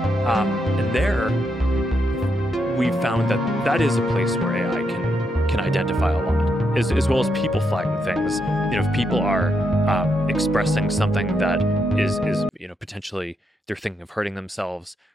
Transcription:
<<
  \new Staff \with { instrumentName = "Soft synth lead" } { \time 4/4 \key ees \mixolydian \tempo 4 = 96 c''4. r2 r8 | des''4 des''4 bes'4 c''8 bes'8~ | bes'2. des''4 | \key gis \minor dis''4 gis''4 fis''8 e''8 dis''4 |
cis''8 b'4 r8 dis''4 dis''4 | }
  \new Staff \with { instrumentName = "Analog synth pad" } { \time 4/4 \key ees \mixolydian << { c''1 | bes'1~ | bes'1 | \key gis \minor gis'1~ |
gis'1 | } \\ { <e c' g'>1 | <des bes f'>1 | <des g ees'>1 | <dis gis b>1~ |
<dis gis b>1 | } >> }
  \new Staff \with { instrumentName = "Analog synth bass" } { \clef bass \time 4/4 \key ees \mixolydian g,8 g8 g,8 c,8 bes,8 c,8 c,8 g,8 | f'8 f8 bes,8 aes8 bes,8 bes,8 f8 f'8 | bes,8 ees,8 des8 ees,8 ees,8 bes,8 ees,8 g8 | \key gis \minor gis,8 dis8 dis'8 dis8 gis,8 fis8 gis,8 gis,8 |
dis8 dis'8 dis8 gis,8 fis8 gis,8 gis,8 dis8 | }
  \new Staff \with { instrumentName = "Sub bass" } { \clef bass \time 4/4 \key ees \mixolydian r1 | r1 | r1 | \key gis \minor gis,,1~ |
gis,,1 | }
>>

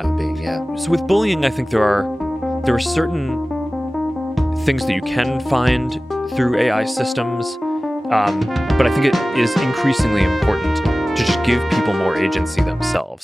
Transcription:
<<
  \new Staff \with { instrumentName = "Trumpet" } { \time 5/4 \key ees \major \tempo 4 = 139 r1 r4 | r1 r4 | r1 r4 | r1 r8 f'8 |
g'4 bes'8 c''8 bes'4 c''4 bes'4 | bes'8 a'8 bes'2. r8 f'8 | }
  \new Staff \with { instrumentName = "Tine electric piano" } { \time 5/4 \key ees \major ees'4 c'8 d'8 c'8 ees'8 ees'4 g'8 c'8 | ees'8 c'8 c'8 f'4 ees'8 d'8 c'8 ees'8 c'8 | ees'4 c'8 d'8 c'8 ees'8 ees'4 g'8 c'8 | ees'8 c'8 c'8 f'4 ees'8 d'8 c'8 ees'8 c'8 |
ees'4 f'8 ees'8 g'8 f'8 ees'8 ees'8 g'8 ees'8 | ees'4 f'8 g'8 ees'8 g'8 ees'4 ees'8 ees'8 | }
  \new Staff \with { instrumentName = "Grand piano" } { \time 5/4 \key ees \major r1 r4 | r1 r4 | r1 r4 | r1 r4 |
<g c' f'>1~ <g c' f'>4 | <g c' f'>1~ <g c' f'>4 | }
  \new Staff \with { instrumentName = "Upright bass" } { \clef bass \time 5/4 \key ees \major ees,1~ ees,4 | ees,1~ ees,4 | ees,1~ ees,4 | r1 r4 |
ees,8 r2 r8 ees,8 ees,8 ees,8 ees,8 | ees,2 r4. ees,8 bes,,4 | }
  \new DrumStaff \with { instrumentName = "Drums" } \drummode { \time 5/4 r4 r4 r4 r4 r4 | r4 r4 r4 r4 r4 | <hh bd>8 hh8 hh8 hh8 hh8 hh8 <hh bd>8 hh8 hh8 hh8 | r4 r4 r4 r4 \tuplet 3/2 { sn8 toml8 tomfh8 } |
<hh bd>8 hh8 <hh sn>8 hh8 <hh sn>8 hh8 <hh bd sn>8 <hh bd>8 <hh bd>8 hh8 | <hh bd>8 hh8 <hh sn>8 <hh sn>8 <hh sn>8 hh8 hh8 hh8 <hh bd>8 hh8 | }
>>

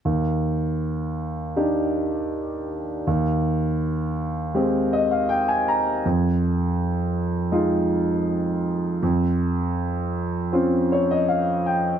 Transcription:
\new Staff \with { instrumentName = "Grand piano" } { \time 4/4 \key ees \major \tempo 4 = 80 << { r1 | r2 r8 ees''16 f''16 g''16 aes''16 bes''8 | r1 | r2 r8 des''16 ees''16 f''8 g''8 | } \\ { ees,2 <d' ees' g'>2 | ees,2 <aes c' g'>2 | f,2 <aes ees' f'>2 | f,2 <c' des' f'>2 | } >> }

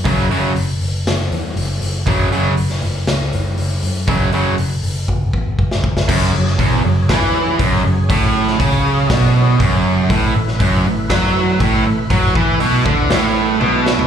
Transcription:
<<
  \new Staff \with { instrumentName = "Tonewheel organ" } { \time 4/4 \key fis \minor \tempo 4 = 120 r1 | r1 | r1 | <fis cis' gis'>1~ |
<fis cis' gis'>1 | <a e' b'>1~ | <a e' b'>1 | }
  \new Staff \with { instrumentName = "Distorted electric guitar" } { \clef bass \time 4/4 \key fis \minor <fis, cis fis>8 <fis, cis fis>8 r2. | <fis, cis fis>8 <fis, cis fis>8 r2. | <fis, cis fis>8 <fis, cis fis>8 r2. | fis,8 fis,8 e,8 fis,8 e4 fis,8 fis,8 |
a,4 cis4 b,4 fis,4 | a,8 a,8 fis,8 a,8 fis4 a,8 a,8 | fis8 e8 b,8 d8 a,4 b,4 | }
  \new Staff \with { instrumentName = "Overdriven electric guitar" } { \clef bass \time 4/4 \key fis \minor <fis, cis fis>8 <fis, cis fis>8 r2. | <fis, cis fis>8 <fis, cis fis>8 r2. | <fis, cis fis>8 <fis, cis fis>8 r2. | fis,8 fis,8 e,8 fis,8 e4 fis,8 fis,8 |
a,4 cis4 b,4 fis,4 | a,8 a,8 fis,8 a,8 fis4 a,8 a,8 | fis8 e8 b,8 d8 a,4 b,4 | }
  \new Staff \with { instrumentName = "Picked electric bass" } { \clef bass \time 4/4 \key fis \minor fis,,8 fis,,8 fis,,8 fis,,8 fis,,8 e,8 fis,,8 fis,,8 | fis,,8 fis,,8 fis,,8 fis,,8 cis,8 fis,,8 fis,,8 fis,8 | fis,,8 fis,,8 fis,,8 fis,,8 fis,,8 e,8 fis,,8 fis,,8 | fis,,8 fis,,8 e,,8 fis,,8 e,4 fis,,8 fis,,8 |
a,,4 cis,4 b,,4 fis,,4 | a,,8 a,,8 fis,,8 a,,8 fis,4 a,,8 a,,8 | fis,8 e,8 b,,8 d,8 a,,4 b,,4 | }
  \new DrumStaff \with { instrumentName = "Drums" } \drummode { \time 4/4 <hho bd>8 hho8 hho8 hho8 <hho sn>8 hho8 hho8 hho8 | <hho bd>8 hho8 hho16 sn16 hho8 <hho sn>8 hho8 hho8 hho8 | <hho bd>8 hho8 hho8 hho8 bd8 bd8 bd16 sn16 bd16 sn16 | <cymc bd>8. sn16 <hho bd>4 <hho bd sn>4 <hho bd>4 |
<hho bd>8. sn16 <hho bd>4 <hho bd sn>4 <hho bd>4 | <hho bd>8. sn16 <hho bd>4 <hho bd sn>4 <hho bd>4 | <hho bd>8 bd8 hho8 bd8 <hho sn>4 tommh8 sn16 tomfh16 | }
>>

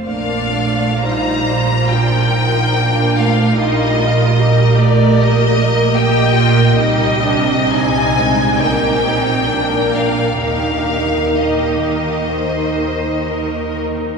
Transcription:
<<
  \new Staff \with { instrumentName = "Violin section" } { \time 4/4 \key ees \lydian \tempo 4 = 68 f''4 bes''4 g''4. f''8 | ees''4. d''8 ees''4 g''4 | \key ees \major ees''4 aes''4 g''4. f''8 | f''4 ees''2~ ees''8 r8 | }
  \new Staff \with { instrumentName = "Violin section" } { \time 4/4 \key ees \lydian << { d''4 c''4 bes'2 | bes'2. ees''4 | \key ees \major ees''2 bes'4 d''4 | g'4 g'4 c''4 bes'4 | } \\ { f'2 d'8 ees'8 f'4~ | f'4 bes'2 g'4 | g'4 ees'4 g'4 bes'4 | bes'4 r2. | } >> }
  \new Staff \with { instrumentName = "Viola section" } { \time 4/4 \key ees \lydian << { d'4 ees'8 f'4. d'4 | ees'8 f'8 g'2 g'8 f'8 | \key ees \major ees'8 d'8 c'4 ees'4 d'8 d'8 | ees'1 | } \\ { bes8 a8 g4 f4 bes8 a8 | g4 g8 a8 bes8 bes4. | g4 g8 aes8 bes8 c'8 bes4 | bes1 | } >> }
  \new Staff \with { instrumentName = "Cello section" } { \clef bass \time 4/4 \key ees \lydian bes,1 | bes,1 | \key ees \major c2 bes,2 | ees1 | }
  \new Staff \with { instrumentName = "Double bass section" } { \clef bass \time 4/4 \key ees \lydian bes,,1 | bes,,1 | \key ees \major c,2 bes,,2 | ees,1 | }
>>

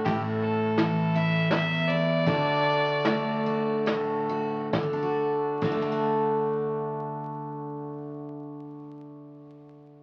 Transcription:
<<
  \new Staff \with { instrumentName = "Fiddle" } { \time 3/4 \key d \major \tempo 4 = 68 g'8 a'4 e''8 e''8 d''8~ | d''2 r4 | r2. | r2. | }
  \new Staff \with { instrumentName = "Steel-string acoustic guitar" } { \time 3/4 \key d \major << { <a e'>4. e'4 e'8 | <d' fis'>4. fis'4 fis'8 | <a d' fis'>8 r8 <a d' fis'>2~ | <a d' fis'>2. | } \\ { a,4 e4 e,4 | d4 a4 a,4 | d8 r8 d2~ | d2. | } >> }
  \new Staff \with { instrumentName = "Upright bass" } { \clef bass \time 3/4 \key d \major a,,2. | d,2. | d,8 r8 d,2~ | d,2. | }
  \new DrumStaff \with { instrumentName = "Drums" } \drummode { \time 3/4 <bd cymr>4 <cymr sn>4 <cymr sn>4 | <bd cymr>4 <cymr sn>4 <cymr sn>4 | <bd sn>4 <cymc bd>4 r4 | r4 r4 r4 | }
>>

